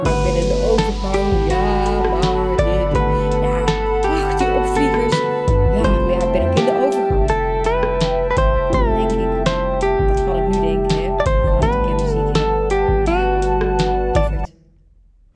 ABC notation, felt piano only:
X:1
M:4/4
L:1/8
Q:1/4=83
K:G
V:1 name="Felt piano"
[D,G,A,B,f]8 | [D,G,A,B,f]4- [D,G,A,B,f] [D,G,A,B,F]3 | [G,A,CE=F]8 | [G,A,CE=F]8 |
[D,G,A,B,f]8 |]